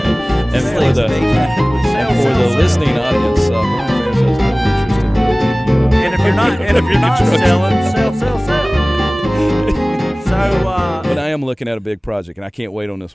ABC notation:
X:1
M:4/4
L:1/8
Q:"Swing" 1/4=235
K:Gm
V:1 name="Violin"
d4 z4 | z e _g b c' b _a =g | f3 e d F B d | c z2 c' =b g d =B |
B z f g2 z3 | ^f a2 z3 a b- | b z4 b ^g ^f | g a f g ^f2 z2 |
z2 d e d4 | c4 _A3 z | z8 |]
V:2 name="Clarinet"
z8 | z8 | z8 | z8 |
z8 | z8 | z8 | z8 |
z2 F G F4 | E4 C3 z | z8 |]
V:3 name="Steel-string acoustic guitar"
[D,F,B,DG] [B,DG] [D,F,B,DG] z [D,F,B,DG] z [D,F,B,DG] z | [E,_G,CE_A] [CEA] [E,G,CEA] z [E,G,CEA] z [E,G,CEA] z | [D,F,B,DG] [B,DG] [D,F,B,DG] z [D,F,B,DG] z [D,F,B,DG] z | [D,F,CD_A] [CDA] [D,F,CDA] z [D,F,=B,DG] z [D,F,B,DG] z |
[C,G,B,EG] [B,EG] [C,G,B,EG] z [C,G,B,EG] z [C,G,B,EG] z | [D,A,C^FA] [CFA] [D,A,CFA] z [D,A,CFA] z [D,A,CFA] z | [D,F,B,DG] [B,DG] [D,F,B,DG] z [=E,=B,D^G] z [E,B,DG] z | [E,G,CGA] [CGA] [E,G,CGA] z [D,A,C^FA] z [D,A,CFA] z |
[D,F,B,DG] [B,DG] [D,F,B,DG] z [D,F,B,DG] z [D,F,B,DG] z | [E,_G,CE_A] [CEA] [E,G,CEA] z [E,G,CEA] z [E,G,CEA] z | [D,F,B,DG] [B,DG] [D,F,B,DG] z [D,F,B,DG] z [D,F,B,DG] z |]
V:4 name="Upright bass" clef=bass
D,, z B,,,2 G,,,2 F,,,2 | _A,,,2 B,,,2 C,,2 E,,2 | B,,2 G,,2 F,,2 E,, z | D,,2 F,,2 G,, z D,,2 |
C,,2 B,,,2 G,,,2 _A,,,2 | A,,,2 B,,,2 C,,2 D,, z | G,,2 F,,2 =E,,2 =B,,2 | A,,2 G,,2 ^F,,2 D,,2 |
G,,,4 D,,4 | _A,,,4 E,,4 | B,,,4 F,,4 |]